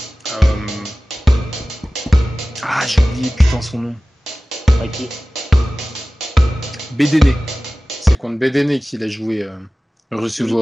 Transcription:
0.00 closed hi-hat
0.25 closed hi-hat
0.42 kick, cross-stick, closed hi-hat
0.68 closed hi-hat
0.85 closed hi-hat
1.10 closed hi-hat
1.27 kick, cross-stick, closed hi-hat
1.53 closed hi-hat
1.70 closed hi-hat
1.95 closed hi-hat
2.13 kick, cross-stick, closed hi-hat
2.38 closed hi-hat
2.55 closed hi-hat
2.81 closed hi-hat
2.97 kick, cross-stick, closed hi-hat
3.23 closed hi-hat
3.40 kick, crash
4.26 closed hi-hat
4.51 closed hi-hat
4.68 kick, cross-stick, closed hi-hat
4.93 closed hi-hat
5.10 closed hi-hat
5.35 closed hi-hat
5.52 kick, cross-stick, closed hi-hat
5.78 closed hi-hat
5.95 closed hi-hat
6.21 closed hi-hat
6.37 kick, cross-stick, closed hi-hat
6.62 closed hi-hat
6.79 closed hi-hat
7.05 closed hi-hat
7.21 kick, cross-stick, closed hi-hat
7.47 closed hi-hat
7.64 closed hi-hat
7.90 closed hi-hat
8.07 kick, cross-stick, closed hi-hat

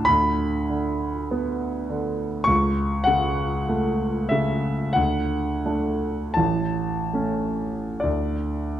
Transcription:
Already playing: A2 D4 A5
0.05 D2 B5
0.70 D3
1.31 B3
1.90 D3
2.44 C#2 C#6
3.04 C#3 F#5
3.69 A3
4.29 C#3 E5
4.93 D2 F#5
5.66 A3 D4
6.34 A1 A5
7.13 A3 C#4
8.00 D2 D5

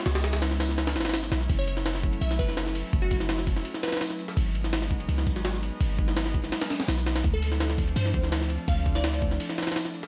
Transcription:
Already playing: G#3 B3 C#4 E4
0.06 C#2, snare, ride
0.15 snare, ride
0.24 snare, ride
0.33 snare, ride
0.42 snare, ride
0.51 snare
0.60 snare, open hi-hat
0.69 snare
0.78 snare, ride
0.87 snare, ride
0.96 G#1, snare, ride
1.00 snare, ride
1.05 snare, ride
1.09 snare, ride
1.14 snare, open hi-hat
1.23 snare
1.32 B1, snare, ride
1.41 snare
1.50 F#1 F#3 A3, kick, ride
1.59 C#5
1.68 C#5, ride
1.77 snare
1.86 snare, ride
1.95 snare
2.03 kick, ride
2.13 ride
2.21 B1 E5, ride
2.31 snare
2.39 F#1 B4, kick, ride
2.48 B4, snare
2.57 snare, ride
2.66 snare
2.75 ride
2.93 F#1, kick, ride
3.02 F#4
3.11 F#4, kick, ride
3.20 snare
3.29 snare, ride
3.38 snare
3.47 kick, ride
3.56 snare
3.65 ride
3.74 snare
3.83 B4, snare, ride
3.88 snare, ride
3.92 B4, snare, ride
3.97 snare, ride
4.01 snare, open hi-hat
4.10 snare
4.19 ride
4.28 snare
4.37 G#1 G#3 B3 D#4, kick, ride
4.55 ride
4.64 snare
4.73 snare, ride
4.82 snare
4.91 kick, ride
5.00 ride
5.09 C#2, ride
5.18 snare
5.27 G#1, kick, ride
5.36 snare
5.45 snare, ride
5.54 snare
5.63 ride
5.80 G#1, kick, ride
5.98 kick, ride
6.08 snare
6.16 snare, ride
6.26 snare
6.34 kick, ride
6.44 snare
6.52 snare, ride
6.61 snare, ride
6.70 snare, ride
6.80 snare, ride
6.88 B1, snare, open hi-hat
6.98 snare
7.06 snare, ride
7.16 snare, ride
7.24 D2 F3 A3 C4 D4, kick, ride
7.34 A4
7.42 A4, ride
7.52 snare
7.60 snare, ride
7.70 snare
7.78 kick, ride
7.88 ride
7.96 G2 C5, ride
8.06 snare
8.14 D2, kick, ride
8.23 snare
8.32 snare, ride
8.41 snare
8.50 ride
8.68 D2 F5, kick, ride
8.86 kick, ride
8.95 D5, snare
9.04 snare, ride
9.13 snare
9.22 kick, ride
9.31 snare
9.40 ride
9.49 snare
9.58 snare, ride
9.62 snare, ride
9.67 snare, ride
9.72 snare, ride
9.76 snare, open hi-hat
9.85 snare
9.94 ride
10.03 snare

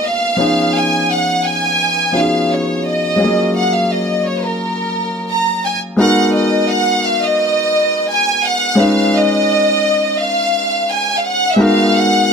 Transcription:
Already playing: G#3 B3 D#4 F#4 A#4
0.04 F5
0.36 F3 B3 C#4 D#4
0.41 G#4
0.75 G#5
1.10 F#5
1.45 G#5
2.12 F3 B3 C#4 D#4 F#4 F5
2.21 G#4
2.51 C#5
2.86 D#5
3.16 F#3 G#3 C#4 F4
3.20 A#3 G#4
3.56 F#5
3.73 F5
3.91 D#5
4.26 C#5
4.43 A#4
5.30 A#5
5.65 G#5
5.96 G#3 B3 D#4 F#4 A#4 F#5
6.35 D#5
6.69 F#5
7.04 F5
7.23 D#5
8.10 G#5
8.44 F#5
8.75 G#3 C#4 D#4 F4
8.80 B4 F5
9.15 D#5
10.19 F5
10.90 G#5
11.17 F5
11.25 F#5
11.53 G#3 E5
11.57 B3 D#4 F#4 A#4 F5
11.96 F#5

